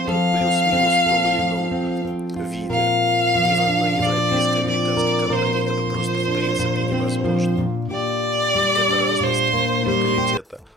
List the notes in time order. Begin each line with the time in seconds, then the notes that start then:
Already playing: C4 F4
0.08 F3 A4 F5
0.41 C4
0.73 C4
1.06 A4
1.39 F3
1.71 C4
2.05 C4
2.36 F4
2.69 A#2 A#4 F5
3.35 F3
3.67 D4
4.00 A#2 D5
4.32 C4
4.65 F3 D5
4.97 A#4
5.30 A#2 A#4 C5
5.66 C5
5.94 F3
6.28 D4
6.59 A#2
6.92 C4
7.24 F3
7.58 A#2
7.90 A#2 G4 D5
8.55 G3
8.88 D4
9.20 A#2 C5
9.54 A#3
9.87 G3 C5
10.18 G4